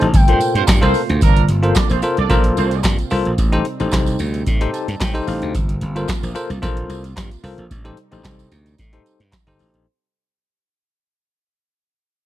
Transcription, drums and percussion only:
0.01 closed hi-hat soft
0.14 kick loud
0.14 closed hi-hat medium
0.14 tambourine medium
0.28 closed hi-hat medium
0.40 closed hi-hat medium
0.40 tambourine medium
0.55 closed hi-hat medium
0.67 kick loud
0.67 snare loud
0.67 clap medium
0.67 closed hi-hat loud
0.67 tambourine loud
0.83 closed hi-hat medium
0.83 tambourine soft
0.94 open hi-hat medium
0.94 tambourine medium
1.09 closed hi-hat soft
1.21 kick loud
1.21 closed hi-hat medium
1.21 tambourine medium
1.37 closed hi-hat medium
1.49 closed hi-hat medium
1.63 closed hi-hat medium
1.75 kick loud
1.75 snare loud
1.75 clap medium
1.75 closed hi-hat medium
1.75 tambourine medium
1.89 closed hi-hat medium
1.89 tambourine medium
2.02 closed hi-hat medium
2.02 tambourine medium
2.17 closed hi-hat soft
2.30 kick loud
2.30 closed hi-hat medium
2.30 tambourine medium
2.44 closed hi-hat medium
2.57 closed hi-hat medium
2.57 tambourine medium
2.71 closed hi-hat medium
2.71 tambourine soft
2.83 kick loud
2.83 snare loud
2.83 clap medium
2.83 closed hi-hat medium
2.83 tambourine loud
2.99 closed hi-hat medium
2.99 tambourine soft
3.10 open hi-hat medium
3.10 tambourine medium
3.25 closed hi-hat soft
3.38 kick loud
3.38 closed hi-hat medium
3.38 tambourine medium
3.53 closed hi-hat soft
3.65 closed hi-hat medium
3.80 closed hi-hat medium
3.80 tambourine soft
3.91 kick loud
3.91 snare loud
3.91 clap medium
3.91 closed hi-hat loud
3.91 tambourine medium
4.06 closed hi-hat medium
4.06 tambourine medium
4.19 closed hi-hat medium
4.19 tambourine medium
4.34 closed hi-hat soft
4.34 tambourine soft
4.46 kick loud
4.46 closed hi-hat medium
4.46 tambourine medium
4.61 closed hi-hat medium
4.74 closed hi-hat medium
4.74 tambourine medium
4.88 closed hi-hat medium
4.88 tambourine soft
5.01 kick loud
5.01 snare loud
5.01 clap medium
5.01 closed hi-hat medium
5.01 tambourine medium
5.15 closed hi-hat soft
5.15 tambourine soft
5.28 open hi-hat medium
5.28 tambourine medium
5.42 closed hi-hat soft
5.55 kick loud
5.55 closed hi-hat medium
5.55 tambourine medium
5.69 closed hi-hat medium
5.81 closed hi-hat medium
5.96 closed hi-hat soft
5.96 tambourine soft
6.08 kick loud
6.08 snare loud
6.08 clap medium
6.08 closed hi-hat medium
6.08 tambourine medium
6.23 closed hi-hat medium
6.23 tambourine medium
6.36 closed hi-hat medium
6.36 tambourine medium
6.50 closed hi-hat soft
6.50 tambourine soft
6.63 kick loud
6.63 closed hi-hat medium
6.63 tambourine medium
6.77 closed hi-hat medium
6.90 closed hi-hat medium
6.90 tambourine medium
7.04 closed hi-hat medium
7.04 tambourine soft
7.17 kick loud
7.17 snare loud
7.17 clap medium
7.17 closed hi-hat loud
7.17 tambourine loud
7.31 closed hi-hat medium
7.31 tambourine soft
7.44 open hi-hat medium
7.44 tambourine medium
7.58 closed hi-hat soft
7.71 kick loud
7.71 closed hi-hat medium
7.71 tambourine medium
7.85 closed hi-hat soft
7.97 closed hi-hat medium
8.12 closed hi-hat soft
8.12 tambourine soft
8.24 kick loud
8.24 snare loud
8.24 clap medium
8.24 closed hi-hat loud
8.24 tambourine medium
8.39 closed hi-hat soft
8.39 tambourine medium
8.52 closed hi-hat medium
8.52 tambourine medium
8.66 closed hi-hat soft
8.66 tambourine soft
8.78 kick loud
8.78 closed hi-hat medium
8.78 tambourine medium
8.93 closed hi-hat medium
9.06 closed hi-hat medium
9.06 tambourine medium
9.20 closed hi-hat medium
9.32 kick loud
9.32 snare loud
9.32 clap medium
9.32 closed hi-hat loud
9.32 tambourine medium
9.47 closed hi-hat soft
9.47 tambourine soft
9.59 open hi-hat medium
9.59 tambourine medium
9.74 closed hi-hat soft

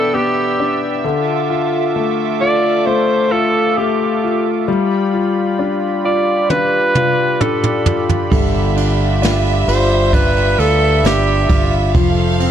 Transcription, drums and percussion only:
6.50 high tom medium
6.95 mid tom medium
7.41 mid tom medium
7.64 mid tom medium
7.86 floor tom loud
8.09 floor tom medium
8.32 kick loud
8.32 ride medium
8.77 ride medium
9.23 snare loud
9.23 ride medium
9.46 ride soft
9.68 ride medium
10.13 kick medium
10.13 ride medium
10.36 ride soft
10.60 ride medium
11.04 snare loud
11.04 ride medium
11.49 kick loud
11.49 ride medium
11.95 kick loud
11.95 ride medium
12.40 ride medium

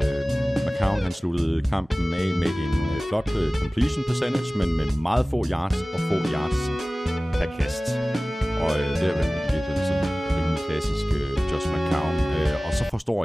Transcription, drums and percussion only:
0.02 kick loud
0.02 closed hi-hat medium
0.29 closed hi-hat medium
0.56 snare medium
0.56 closed hi-hat medium
0.83 kick medium
0.83 closed hi-hat medium
1.11 closed hi-hat medium
1.38 closed hi-hat medium
1.65 kick medium
1.65 closed hi-hat medium
1.91 kick loud
1.91 closed hi-hat medium
2.19 closed hi-hat medium
2.45 snare loud
2.45 closed hi-hat medium
2.73 kick medium
2.73 snare soft
2.73 closed hi-hat medium
3.00 closed hi-hat medium
3.27 snare soft
3.27 closed hi-hat medium
3.54 kick medium
3.54 closed hi-hat medium
3.81 kick loud
3.81 closed hi-hat medium
4.08 closed hi-hat medium
4.35 snare medium
4.35 closed hi-hat medium
4.62 kick medium
4.62 closed hi-hat medium
4.89 kick medium
4.89 closed hi-hat medium
5.16 kick medium
5.16 closed hi-hat medium
5.43 closed hi-hat medium
5.70 kick loud
5.70 closed hi-hat medium
5.98 closed hi-hat medium
6.25 snare medium
6.25 closed hi-hat medium
6.52 kick medium
6.52 closed hi-hat soft
6.79 closed hi-hat medium
7.06 closed hi-hat medium
7.33 kick medium
7.33 closed hi-hat medium
7.60 kick loud
7.60 closed hi-hat medium
7.88 closed hi-hat medium
8.15 snare medium
8.15 closed hi-hat medium
8.41 kick medium
8.41 snare soft
8.41 closed hi-hat medium
8.69 closed hi-hat medium
8.95 closed hi-hat medium
9.22 kick medium
9.22 closed hi-hat medium
9.49 kick loud
9.49 closed hi-hat medium
9.76 snare soft
9.76 closed hi-hat medium
10.03 snare medium
10.03 closed hi-hat medium
10.30 kick medium
10.30 closed hi-hat medium
10.57 closed hi-hat medium
10.84 closed hi-hat medium
11.11 kick medium
11.11 closed hi-hat medium
11.37 kick medium
11.37 closed hi-hat medium
11.64 closed hi-hat medium
11.91 snare medium
11.91 closed hi-hat medium
12.18 kick medium
12.18 closed hi-hat medium
12.46 kick loud
12.46 closed hi-hat medium
12.73 kick medium
12.73 closed hi-hat medium

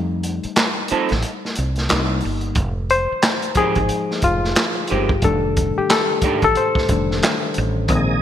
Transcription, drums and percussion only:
0.23 closed hi-hat medium
0.43 closed hi-hat soft
0.56 snare loud
0.56 clap medium
0.56 closed hi-hat medium
0.88 closed hi-hat medium
1.09 snare soft
1.09 closed hi-hat soft
1.22 closed hi-hat medium
1.45 snare soft
1.55 closed hi-hat medium
1.76 snare soft
1.76 closed hi-hat soft
1.89 snare loud
1.89 clap medium
1.89 closed hi-hat medium
2.20 open hi-hat soft
2.41 closed hi-hat soft
2.55 kick loud
2.55 closed hi-hat medium
2.90 closed hi-hat medium
3.22 snare loud
3.22 clap medium
3.22 closed hi-hat medium
3.42 closed hi-hat soft
3.55 kick medium
3.55 closed hi-hat medium
3.75 kick medium
3.75 closed hi-hat soft
3.89 closed hi-hat medium
4.11 snare soft
4.22 kick medium
4.22 closed hi-hat medium
4.44 snare soft
4.55 snare loud
4.55 clap medium
4.55 closed hi-hat medium
4.87 closed hi-hat medium
5.09 kick medium
5.22 kick medium
5.22 closed hi-hat medium
5.57 kick medium
5.57 closed hi-hat medium
5.90 snare loud
5.90 clap medium
5.90 closed hi-hat medium
6.22 kick medium
6.22 closed hi-hat medium
6.42 kick medium
6.42 closed hi-hat soft
6.55 closed hi-hat medium
6.75 kick medium
6.75 snare soft
6.89 kick medium
6.89 closed hi-hat medium
7.11 snare soft
7.23 snare loud
7.23 clap medium
7.23 closed hi-hat medium
7.54 closed hi-hat medium
7.88 kick loud
7.88 closed hi-hat medium

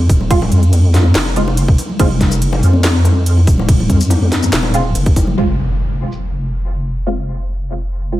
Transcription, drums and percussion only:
0.09 kick loud
0.09 open hi-hat medium
0.21 high bongo medium
0.21 low conga medium
0.31 kick loud
0.31 closed hi-hat medium
0.31 crash medium
0.42 high bongo medium
0.42 low conga medium
0.52 closed hi-hat medium
0.63 closed hi-hat soft
0.73 closed hi-hat medium
0.73 crash soft
0.73 high bongo medium
0.94 snare medium
0.94 open hi-hat medium
0.94 high bongo medium
1.04 high conga medium
1.15 snare loud
1.15 clap medium
1.15 closed hi-hat medium
1.15 crash medium
1.26 high bongo medium
1.36 closed hi-hat medium
1.48 high bongo medium
1.57 closed hi-hat medium
1.57 crash medium
1.68 kick loud
1.78 open hi-hat loud
1.78 high bongo medium
1.89 low conga medium
1.99 kick loud
1.99 closed hi-hat medium
1.99 crash medium
1.99 high bongo medium
2.11 low conga medium
2.21 kick medium
2.21 snare medium
2.21 closed hi-hat medium
2.31 closed hi-hat soft
2.31 high bongo medium
2.31 shaker medium
2.42 closed hi-hat medium
2.42 crash soft
2.53 high bongo medium
2.63 open hi-hat medium
2.73 high conga medium
2.84 snare loud
2.84 clap medium
2.84 closed hi-hat medium
2.84 crash medium
2.84 high bongo medium
3.05 closed hi-hat medium
3.05 high bongo medium
3.26 closed hi-hat medium
3.26 crash soft
3.37 high bongo medium
3.47 kick loud
3.47 open hi-hat loud
3.58 high bongo medium
3.58 low conga medium
3.69 kick loud
3.69 closed hi-hat medium
3.69 crash medium
3.80 low conga medium
3.89 kick medium
3.89 closed hi-hat medium
3.89 high bongo medium
4.01 closed hi-hat soft
4.01 shaker medium
4.10 closed hi-hat medium
4.10 crash soft
4.10 high bongo medium
4.22 high conga medium
4.32 snare medium
4.32 open hi-hat medium
4.43 high bongo medium
4.43 high conga medium
4.43 shaker medium
4.53 snare loud
4.53 clap medium
4.53 closed hi-hat medium
4.53 crash medium
4.63 high bongo medium
4.74 closed hi-hat medium
4.95 closed hi-hat medium
4.95 crash soft
4.95 high bongo medium
5.06 kick loud
5.06 closed hi-hat soft
5.16 kick medium
5.16 open hi-hat loud
5.16 high bongo medium
5.27 low conga medium
6.12 shaker medium

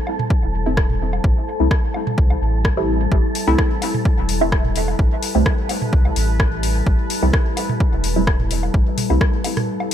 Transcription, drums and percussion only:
0.07 low woodblock medium
0.19 mid tom medium
0.30 kick loud
0.77 kick loud
0.77 cross-stick medium
0.90 mid tom medium
1.13 low woodblock medium
1.24 kick loud
1.71 kick loud
1.71 cross-stick medium
1.94 low woodblock medium
2.07 mid tom medium
2.18 kick loud
2.30 low woodblock medium
2.65 kick loud
2.65 cross-stick medium
3.12 kick loud
3.35 open hi-hat medium
3.58 kick loud
3.58 cross-stick medium
3.82 open hi-hat medium
3.82 low woodblock medium
3.94 mid tom medium
4.05 kick loud
4.29 open hi-hat medium
4.52 kick loud
4.52 cross-stick medium
4.65 mid tom medium
4.76 open hi-hat medium
4.88 low woodblock medium
4.99 kick loud
5.22 open hi-hat medium
5.46 kick loud
5.46 cross-stick medium
5.69 open hi-hat medium
5.69 low woodblock medium
5.82 mid tom medium
5.93 kick loud
6.05 low woodblock medium
6.16 open hi-hat medium
6.40 kick loud
6.40 cross-stick medium
6.63 open hi-hat medium
6.87 kick loud
7.10 open hi-hat medium
7.33 kick loud
7.33 cross-stick medium
7.57 open hi-hat medium
7.57 low woodblock medium
7.69 mid tom medium
7.80 kick loud
8.04 open hi-hat medium
8.27 kick loud
8.27 cross-stick medium
8.40 mid tom medium
8.51 open hi-hat medium
8.63 low woodblock medium
8.74 kick loud
8.98 mid tom medium
8.98 open hi-hat medium
9.10 low woodblock soft
9.21 kick loud
9.21 cross-stick medium
9.44 open hi-hat medium
9.44 low woodblock medium
9.57 cross-stick soft
9.57 mid tom medium
9.57 open hi-hat soft
9.80 low woodblock medium

